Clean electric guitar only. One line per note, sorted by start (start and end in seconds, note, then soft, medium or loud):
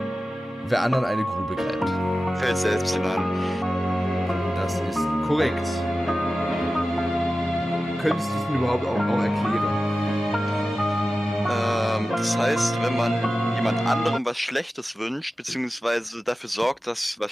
0.92 1.77 C#4 medium
0.92 1.81 C#5 loud
1.82 2.23 A#3 medium
1.82 2.27 A#4 medium
2.27 3.12 F#3 medium
2.27 3.12 F#4 medium
3.17 3.58 G#3 medium
3.17 3.62 G#4 medium
3.61 4.24 F#3 medium
3.61 4.29 F#4 medium
4.29 4.91 F3 medium
4.29 4.97 F4 medium
4.96 5.41 D#4 medium
4.96 5.37 D#5 medium
5.41 6.03 F3 medium
5.41 6.07 F4 medium
6.08 6.74 D#4 medium
6.08 6.70 D#5 medium
6.75 6.81 D#4 medium
6.75 6.81 D#5 medium
6.97 7.82 F3 medium
6.97 7.82 F4 medium
8.11 8.95 C#4 medium
8.11 8.99 C#5 medium
8.99 9.40 A#3 medium
8.99 9.44 A#4 medium
9.44 10.29 G#3 medium
9.44 10.33 G#4 medium
10.33 10.74 A#3 medium
10.33 10.78 A#4 medium
10.78 11.40 G#3 medium
10.78 11.45 G#4 medium
11.45 12.07 F#3 medium
11.45 12.12 F#4 medium
12.12 12.53 F3 medium
12.12 12.55 F4 medium
12.56 13.19 F3 medium
12.56 13.19 F4 medium
13.24 13.86 F#3 medium
13.24 13.90 F#4 medium
13.91 14.11 G#3 medium
13.91 14.13 G#4 medium
14.13 14.19 A#3 medium
14.13 14.19 A#4 medium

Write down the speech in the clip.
wer anderen eine Grube gräbt. Fällt selbst hinein. Das ist korrekt. Könntest du es denn überhaupt auch, auch erklären? Ähm, das heißt, wenn man jemand anderem was Schlechtes wünscht, beziehungsweise dafür sorgt, dass was